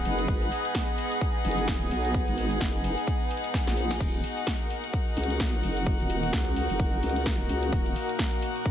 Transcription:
Already playing: B3 D#4 G#4 B4 D#5 F#5
0.05 F#1, open hi-hat
0.19 closed hi-hat
0.28 G#1 G#5, kick, closed hi-hat
0.42 closed hi-hat
0.52 open hi-hat
0.65 closed hi-hat
0.75 kick, snare, closed hi-hat
0.98 open hi-hat
1.12 closed hi-hat
1.21 kick, closed hi-hat
1.45 F#1, open hi-hat
1.51 closed hi-hat
1.58 closed hi-hat
1.68 kick, snare, closed hi-hat
1.91 B1, open hi-hat
2.05 closed hi-hat
2.14 kick, closed hi-hat
2.28 G#1, closed hi-hat
2.38 open hi-hat
2.51 closed hi-hat
2.61 F#1, kick, snare, closed hi-hat
2.84 open hi-hat
2.98 open hi-hat
3.07 kick, closed hi-hat
3.31 open hi-hat
3.37 closed hi-hat
3.44 closed hi-hat
3.54 kick, snare, closed hi-hat
3.67 A#1, snare
3.77 open hi-hat
3.91 snare, closed hi-hat
4.00 D#1 A#3 F#4 F#5, kick, closed hi-hat, crash
4.13 F#4, closed hi-hat
4.24 open hi-hat
4.37 closed hi-hat
4.47 kick, snare, closed hi-hat
4.59 A#4
4.70 open hi-hat
4.84 closed hi-hat
4.93 kick, closed hi-hat
5.17 C#2, open hi-hat
5.24 closed hi-hat
5.30 closed hi-hat
5.40 kick, snare, closed hi-hat
5.63 F#1, open hi-hat
5.77 closed hi-hat
5.87 kick, closed hi-hat
6.00 D#1, closed hi-hat
6.10 open hi-hat
6.23 closed hi-hat
6.33 C#2, kick, snare, closed hi-hat
6.56 open hi-hat
6.70 F#1, open hi-hat
6.80 kick, closed hi-hat
7.03 C#2, open hi-hat
7.10 closed hi-hat
7.16 closed hi-hat
7.26 kick, snare, closed hi-hat
7.49 C#2, open hi-hat
7.63 closed hi-hat
7.73 D#1 C#5, kick, closed hi-hat
7.86 closed hi-hat
7.96 open hi-hat
8.09 closed hi-hat
8.19 kick, snare, closed hi-hat
8.42 open hi-hat
8.56 closed hi-hat
8.66 kick, closed hi-hat

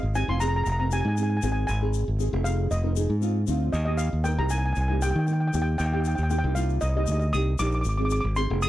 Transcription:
Already playing: F5
0.03 G#1
0.14 C4 D#4 G4 G#5, shaker
0.27 F1 C4 D#4 F4 C6
0.40 C4 D#4 G#4 A#5, shaker
0.48 A#5
0.56 A#5
0.64 F1 A#5, shaker
0.72 A#5
0.79 C4 D#4 A#4 A#5
0.90 C4 D#4 G4 G#5, shaker
1.01 G#2 G#5
1.08 G#5
1.15 C4 D#4 G#4 G#5, shaker
1.23 G#5
1.30 G#5
1.37 G#5
1.42 G#1 C4 D#4 G#4 G#5, shaker
1.52 G#5
1.67 G#1 G#5, shaker
1.81 C4 D#4 G#4
1.94 shaker
2.08 G#1
2.18 C4 D#4 G#4, shaker
2.31 F1 C4 D#4 G#4
2.43 C4 D#4 G#4 F5, shaker
2.71 F1 D#5, shaker
2.82 C4 D#4 A#4
2.95 C4 D#4 G#4, shaker
3.10 G#2
3.20 C4 D#4 F4, shaker
3.46 D2 C4 D#4 F4, shaker
3.73 D#2 D#5, shaker
3.85 A#3 D#4 G4 D#5
3.97 F5, shaker
4.13 D#2
4.24 A#3 D#4 A#4 G5, shaker
4.37 C2 A#3 D#4 G4 A#5
4.50 A#3 D#4 A#4 G#5, shaker
4.58 G#5
4.66 G#5
4.73 C2 G#5, shaker
4.81 G#5
4.88 A#3 D#4 G4 G#5
5.02 A#3 D#4 G4 G5, shaker
5.11 G5
5.15 D#3 G5
5.27 A#3 D#4 A#4 G5, shaker
5.33 G5
5.40 G5
5.48 G5
5.53 D#2 A#3 D#4 G4 G5, shaker
5.62 G5
5.78 D#2 G5, shaker
5.86 G5
5.92 A#3 D#4 G4 G5
6.00 G5
6.05 G5, shaker
6.15 D#2 G5, shaker
6.23 G5
6.29 A#3 D#4 G4 G5, shaker
6.39 G5
6.43 C2 A#3 D#4 G4
6.55 A#3 D#4 F4 F5, shaker
6.69 shaker
6.81 C2 D#5, shaker
6.89 D#5
6.94 A#3 D#4 G4 D#5
7.04 D2 A#3 D#5, shaker
7.08 D#4 G4 D#5
7.19 D#5, shaker
7.33 C2 A#3 D#4 G4 D#6, shaker
7.58 A#1 A#3 D#4 G4 D6, shaker
7.67 D6
7.72 D6, shaker
7.81 G#1 D6, shaker
7.89 D6
7.97 C4 D#4 G#4 D6
8.05 D6
8.10 D6, shaker
8.21 G#1 D6
8.36 C4 D#4 G#4 C6, shaker
8.49 F1 C4 D#4 G#4
8.61 C4 D#4 G#4 D#6, shaker

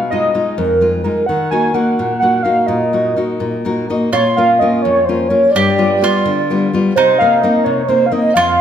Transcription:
Already playing: B2
0.10 G#3 D#4 F4 D#5
0.34 G#3 D#4 F4
0.58 F2 A#4
0.81 G#3 D#4 F4
1.04 G#3 D#4 F4 A#4
1.26 D#3 F#5
1.51 A#3 D#4 F#4 G#5
1.74 A#3 D#4 F#4 F#5
1.99 A#2
2.19 A#3 D#4 F#4 F#5
2.43 A#3 D#4 F#4 F5
2.66 A#2 D#5
2.93 A#3 D#4 F#4
3.16 A#3 D#4 F#4
3.40 A#2
3.65 A#3 D#4 F#4 A#4
3.90 A#3 D#4 F#4 D#5
4.12 A#2 F4 C#5
4.36 A#3 C#4 F4 F5
4.59 A#3 C#4 F4 D#5
4.82 F2 C#5
5.05 A#3 C#4 C5
5.09 F4
5.29 A#3 C#4 F4 C#5
5.51 G2 D5
5.56 G4
5.78 G3 B3 F4
6.01 G3 B3 F4
6.26 D3
6.50 G3 B3 F4
6.73 G3 B3 F4
6.95 C3 D#4 C5
7.19 A#3 C4 D#4 F5
7.38 D#5 F5
7.43 A#3 C4 D#4
7.64 C3 C#5
7.88 A#3 C4 D#4 C5
8.06 F5
8.12 A#3 C4 D#4 D#5
8.34 F2 F4 F5

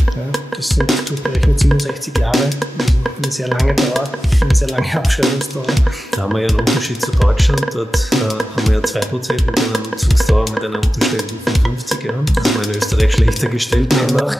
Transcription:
0.08 cross-stick
0.34 cross-stick, closed hi-hat
0.53 cross-stick
0.71 kick, closed hi-hat
0.80 cross-stick
0.89 snare
0.99 cross-stick
1.07 closed hi-hat
1.17 closed hi-hat
1.25 cross-stick
1.35 kick
1.43 kick, cross-stick
1.61 kick
1.71 cross-stick
1.80 closed hi-hat
1.89 cross-stick
2.16 kick, cross-stick, closed hi-hat
2.34 cross-stick, snare
2.52 closed hi-hat
2.62 cross-stick, closed hi-hat
2.80 cross-stick, snare
2.88 kick, closed hi-hat
3.06 cross-stick
3.24 cross-stick, closed hi-hat
3.52 cross-stick
3.60 kick, closed hi-hat
3.70 cross-stick
3.78 snare
3.96 cross-stick, closed hi-hat
4.06 closed hi-hat
4.14 cross-stick
4.24 kick
4.32 kick
4.42 cross-stick
4.50 kick, cross-stick
4.69 closed hi-hat
4.78 cross-stick
4.96 cross-stick
5.05 kick, closed hi-hat
5.23 cross-stick, snare
5.41 cross-stick, closed hi-hat
5.51 closed hi-hat
5.69 cross-stick, snare
5.77 kick, closed hi-hat
5.87 cross-stick
6.13 cross-stick, closed hi-hat
6.31 cross-stick
6.49 kick, closed hi-hat
6.59 cross-stick
6.67 snare
6.77 cross-stick
6.85 closed hi-hat
6.95 closed hi-hat
7.03 cross-stick
7.13 kick
7.22 kick, cross-stick
7.40 kick
7.50 cross-stick
7.54 cross-stick
7.58 cross-stick, closed hi-hat
7.63 cross-stick
7.68 cross-stick
7.94 kick, cross-stick, closed hi-hat
8.12 cross-stick, snare
8.30 closed hi-hat
8.40 cross-stick, closed hi-hat
8.58 cross-stick, snare
8.66 kick, closed hi-hat
8.84 cross-stick
9.02 cross-stick, closed hi-hat
9.30 cross-stick
9.39 kick, closed hi-hat
9.48 cross-stick
9.54 cross-stick, snare
9.60 cross-stick
9.75 cross-stick, closed hi-hat
9.85 closed hi-hat
9.93 cross-stick
10.03 kick
10.11 kick, closed hi-hat
10.20 cross-stick
10.29 kick, cross-stick
10.47 closed hi-hat
10.57 cross-stick
10.75 cross-stick
10.83 kick, closed hi-hat
11.01 cross-stick, snare
11.19 cross-stick, closed hi-hat
11.29 closed hi-hat
11.47 cross-stick, snare
11.55 kick, closed hi-hat
11.65 cross-stick
11.91 cross-stick, closed hi-hat
12.09 cross-stick
12.27 kick, closed hi-hat
12.37 cross-stick
12.45 snare
12.56 cross-stick
12.64 closed hi-hat
12.74 closed hi-hat
12.82 cross-stick
12.92 kick
13.00 kick, cross-stick, closed hi-hat
13.05 cross-stick
13.14 cross-stick
13.18 kick
13.28 cross-stick
13.36 closed hi-hat
13.46 cross-stick
13.72 kick, cross-stick, closed hi-hat
13.91 cross-stick, snare
14.09 closed hi-hat

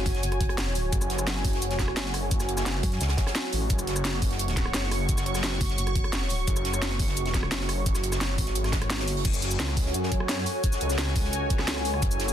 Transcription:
Already playing: F#4 C#5 G#5
0.06 F#1, kick, closed hi-hat, open hi-hat, shaker
0.15 snare, closed hi-hat
0.23 closed hi-hat, shaker
0.32 cross-stick, closed hi-hat
0.41 kick, closed hi-hat
0.49 cross-stick, closed hi-hat
0.58 snare, closed hi-hat, shaker
0.66 snare
0.75 closed hi-hat, open hi-hat, shaker
0.92 F#1, kick, closed hi-hat, shaker
1.01 cross-stick, shaker
1.10 F#1, snare, closed hi-hat
1.19 cross-stick, shaker
1.27 snare, closed hi-hat, shaker
1.36 closed hi-hat
1.44 kick, open hi-hat, shaker
1.53 snare, closed hi-hat
1.62 closed hi-hat, shaker
1.70 F1, snare, closed hi-hat
1.79 kick, snare, closed hi-hat
1.88 cross-stick
1.97 F#1, snare, closed hi-hat, shaker
2.05 snare
2.14 cross-stick, closed hi-hat, open hi-hat
2.31 F#1, kick, closed hi-hat, shaker
2.40 cross-stick, snare, shaker
2.49 closed hi-hat
2.57 cross-stick, snare, shaker
2.66 snare, closed hi-hat, shaker
2.83 F#2, kick, closed hi-hat, open hi-hat, shaker
2.92 snare, closed hi-hat
3.01 C#2, snare, closed hi-hat, shaker
3.09 cross-stick, snare, closed hi-hat
3.17 kick, snare, closed hi-hat
3.27 cross-stick, snare, closed hi-hat
3.35 snare, closed hi-hat, shaker
3.52 A1, closed hi-hat, open hi-hat, shaker
3.70 F#1 C#6, kick, closed hi-hat, shaker
3.79 cross-stick, shaker
3.87 F#1, snare, closed hi-hat
3.96 cross-stick, shaker
4.04 snare, closed hi-hat, shaker
4.13 closed hi-hat
4.22 kick, open hi-hat, shaker
4.31 snare, closed hi-hat
4.39 closed hi-hat, shaker
4.48 snare, closed hi-hat
4.57 kick, snare, closed hi-hat
4.65 cross-stick
4.74 F#1, snare, closed hi-hat, shaker
4.82 snare
4.91 cross-stick, closed hi-hat, open hi-hat
5.09 F#1, kick, closed hi-hat, shaker
5.18 cross-stick, snare, shaker
5.26 closed hi-hat
5.35 cross-stick, snare, shaker
5.44 snare, closed hi-hat, shaker
5.61 F#1, kick, closed hi-hat, open hi-hat, shaker
5.69 snare, closed hi-hat
5.78 closed hi-hat, shaker
5.87 cross-stick, closed hi-hat
5.96 kick, closed hi-hat
6.04 cross-stick, closed hi-hat
6.12 snare, closed hi-hat, shaker
6.22 snare
6.29 closed hi-hat, open hi-hat, shaker
6.48 F#1, kick, closed hi-hat, shaker
6.56 cross-stick, shaker
6.65 F#1, snare, closed hi-hat
6.74 cross-stick, shaker
6.82 snare, closed hi-hat, shaker
6.91 closed hi-hat
6.99 kick, open hi-hat, shaker
7.08 snare, closed hi-hat
7.16 closed hi-hat, shaker
7.26 snare, closed hi-hat
7.34 kick, snare, closed hi-hat
7.43 cross-stick
7.52 F#1, snare, closed hi-hat, shaker
7.61 snare
7.69 cross-stick, closed hi-hat, open hi-hat
7.86 F#1, kick, closed hi-hat, shaker
7.95 cross-stick, snare, shaker
8.04 closed hi-hat, shaker
8.12 cross-stick, snare, shaker
8.21 snare, closed hi-hat, shaker
8.38 G#1, kick, closed hi-hat, open hi-hat, shaker
8.46 snare, closed hi-hat
8.55 closed hi-hat, shaker
8.64 cross-stick, snare, closed hi-hat
8.72 kick, snare, closed hi-hat, shaker
8.81 cross-stick, closed hi-hat
8.90 snare, closed hi-hat, open hi-hat, shaker
8.98 G1, snare, closed hi-hat
9.08 closed hi-hat, open hi-hat, shaker
9.17 open hi-hat
9.25 F#1 F#4 A4 C#5 G#5, kick, closed hi-hat, crash, shaker
9.33 F#4, shaker
9.42 snare, closed hi-hat, shaker
9.51 C#5, shaker
9.59 C#2, snare, closed hi-hat, shaker
9.67 cross-stick, closed hi-hat
9.77 kick, open hi-hat, shaker
9.86 snare
9.94 F#2, closed hi-hat, shaker
10.03 G#5, snare
10.12 kick, closed hi-hat
10.20 cross-stick
10.29 snare, closed hi-hat, shaker
10.38 cross-stick, snare
10.46 closed hi-hat, open hi-hat, shaker
10.64 kick, closed hi-hat, shaker
10.72 snare, shaker
10.81 C#2, closed hi-hat, shaker
10.90 snare, shaker
10.98 snare, closed hi-hat, shaker
11.07 cross-stick
11.16 kick, closed hi-hat, open hi-hat, shaker
11.24 snare
11.33 closed hi-hat, shaker
11.50 kick, closed hi-hat, shaker
11.58 cross-stick, snare, closed hi-hat
11.67 C#2, snare, closed hi-hat, shaker
11.76 cross-stick, snare
11.85 closed hi-hat, open hi-hat, shaker
11.94 cross-stick
12.02 F#1, kick, closed hi-hat, shaker
12.11 shaker
12.20 snare, closed hi-hat, shaker
12.28 shaker

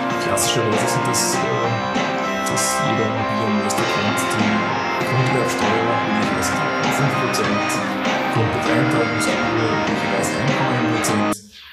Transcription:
Already playing: A#3 D4 F4 D5
0.09 D2 A#2 F3 A#3 D4 F4, kick, closed hi-hat
0.40 D2 A#2 F3 A#3 D4 F4
0.70 D2 A#2 D3 F3 A#3 D4 F4 A#4, snare, closed hi-hat
1.00 B1 A#2 F3 A#3 D4 F4, kick
1.32 C2 C3 G3 C4 E4 G4 E5, kick, closed hi-hat
1.62 C2 C3 G3 C4 E4 G4 G5, kick
1.94 C2 C3 G3 C4 E4 G4, snare, closed hi-hat
2.24 G2 C3 G3 C4 E4 E5
2.54 C3 G3 C4 E4 G4
2.84 C3 G3 C4 E4 G4
2.88 C4
3.15 C3 G3 C4 E4 G4 G5
3.46 C3 G3 C4 E4 G4
3.75 F1 F2 C3 F3 G#3 C4 F4 G#4 F5, kick, crash
3.79 G#4
4.06 F1 F2 C3 F3 G#3 C4 F4 G#4, kick
4.10 F3
4.23 F3 G#3 C4
4.36 F1 F2 C3 F3 G#3 C4 F4, snare, ride bell
4.41 G#4
4.53 F3 G#3 C4, snare
4.68 F1 F2 C3 F3 G#3 C4 F4 G#4 A#4
4.83 F3 G#3 C4
5.00 F1 F2 C3 F3 G#3 F4 G#4 C5, kick, ride bell
5.13 F3 G#3 C4, snare
5.29 F1 F2 C3 F3 G#3 C4 F4 G#4, muted overdriven electric guitar stroke, kick
5.44 F3 G#3 C4
5.59 F1 F2 C3 F3 G#3 C4 F4 G#5, snare, ride bell
5.63 G#4
5.74 F3 G#3 C4
5.90 A#1 F2 C3 F3 G#3 C4 F4 G#4
5.94 F3
6.03 G#3 C4
6.07 F3
6.19 C2 C3 D#3 G3 C4 D#4 G4 D#5 F5, kick, ride bell
6.23 C4
6.50 C3 G3 C4 D#4 G4, kick
6.54 C4 D#4
6.67 G3 C4 D#4
6.80 C2 C3 D#3 G3 C4 D#4, ride bell
6.84 G4, snare
6.96 G3 C4 D#4, snare
7.11 C2 C3 G3 C4 D#4 G4 D#5
7.15 C4
7.27 G3 C4 D#4
7.42 C2 C3 D#3 G3 C4 D#4 G4 D#5, kick, ride bell
7.57 G3 C4 D#4, snare
7.73 G2 C3 G3 C4 D#4 G4, muted overdriven electric guitar stroke, kick
7.77 D#4
7.89 G3 C4 D#4
8.03 C#2 C3 D#3 G3 C4 D#4 G5, snare, ride bell
8.07 G4
8.18 G3 C4 D#4
8.34 D#2 D#3 G3 A#3 B3 D#4 E4 G4 G#4 E5, kick
8.49 G3 A#3 D#4
8.56 A#3 D#4 G4 D#5
8.63 D#2 D#3 G3 A#3 D#4 G4 F5, ride bell
8.94 D#2 D#3 G3 A#3 D#4 G4, kick
9.10 G3 A#3 D#4
9.24 D#2 D#3 G3 A#3 D#4 G4, snare, ride bell
9.39 G3 A#3 D#4, snare
9.54 D#2 D#3 G3 A#3 D#4 G4 A#4
9.58 A#3 D#4
9.70 G3 A#3 D#4
9.86 D#2 D#3 A#3 D#4 G4 C5, kick, ride bell
10.00 G3 A#3 D#4, snare
10.16 D#2 D#3 G3 A#3 D#4 G4, muted overdriven electric guitar stroke, kick
10.20 A#3 D#4
10.32 G3 A#3 D#4
10.46 D#2 D#3 G3 A#3 D#4 G5, snare, ride bell
10.51 D#4 G4
10.60 A#3 D#4
10.65 G3
10.75 G1 D#3 G3 A#3 D#4 G4
10.80 A#3 D#4
10.91 G3 A#3 D#4, snare
11.02 C5
11.06 G#1 G#2 D#3 G#3 C4 D#4 G#4 D#5, kick, ride bell

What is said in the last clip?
klassischerweise sind das, äh, dass jeder Immobilieninvestor kennt, die Grunderwerbsteuer üblicherweise 3,5 Prozent, Grundbucheintragungsgebühr üblicherweise 1,1 Prozent.